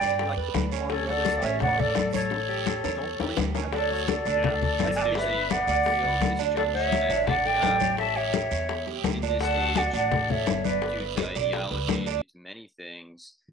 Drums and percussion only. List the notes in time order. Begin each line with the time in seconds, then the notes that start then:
0.02 high bongo, high conga, short guiro
0.19 high bongo, high conga, long guiro
0.37 high bongo, high conga
0.54 high bongo, low bongo, high conga, short guiro
0.71 high bongo, high conga, short guiro
0.90 high bongo, high conga, long guiro
1.09 high conga
1.25 high bongo, high conga, short guiro
1.42 high conga, short guiro
1.59 high bongo, high conga, low conga, long guiro
1.80 high conga, low conga
1.95 high bongo, low bongo, high conga, short guiro
2.13 high conga, short guiro
2.30 high bongo, high conga, long guiro
2.50 high conga
2.66 high bongo, high conga, short guiro
2.84 low bongo, high conga, short guiro
3.02 high conga, long guiro
3.20 low bongo, high conga
3.37 low bongo, high conga, short guiro
3.55 low bongo, high conga, short guiro
3.72 high bongo, high conga, long guiro
3.91 high conga
4.08 high bongo, high conga, short guiro
4.25 high conga, short guiro
4.43 high bongo, high conga, low conga, long guiro
4.62 high conga, low conga
4.79 high bongo, low bongo, high conga, short guiro
4.96 short guiro
5.14 high bongo, high conga, long guiro
5.34 high conga
5.50 high bongo, high conga, short guiro
5.68 high bongo, high conga, short guiro
5.86 high bongo, high conga, long guiro
6.04 high bongo, high conga
6.21 high bongo, low bongo, high conga, short guiro
6.39 high bongo, high conga, short guiro
6.56 high bongo, high conga, long guiro
6.75 high conga
6.92 high bongo, high conga, short guiro
7.10 high conga, short guiro
7.27 high bongo, high conga, low conga, long guiro
7.46 high conga
7.62 high bongo, low bongo, high conga, short guiro
7.80 high conga, short guiro
7.97 high bongo, high conga, long guiro
8.16 high conga
8.33 high bongo, high conga, short guiro
8.51 high bongo, high conga, short guiro
8.69 high bongo, high conga, long guiro
8.86 high bongo, high conga
9.04 high bongo, low bongo, high conga, short guiro
9.22 high bongo, high conga, short guiro
9.39 high bongo, high conga, long guiro
9.58 high conga
9.75 high bongo, high conga, short guiro
9.94 high conga, short guiro
10.11 high bongo, high conga, low conga, long guiro
10.30 high conga, low conga
10.46 high bongo, low bongo, high conga, short guiro
10.64 high conga, short guiro
10.82 high bongo, high conga, long guiro
11.00 high conga
11.17 high bongo, high conga, short guiro
11.35 high bongo, high conga, short guiro
11.52 high bongo, high conga, long guiro
11.71 high bongo, high conga
11.89 high bongo, low bongo, high conga, short guiro
12.06 high bongo, high conga, short guiro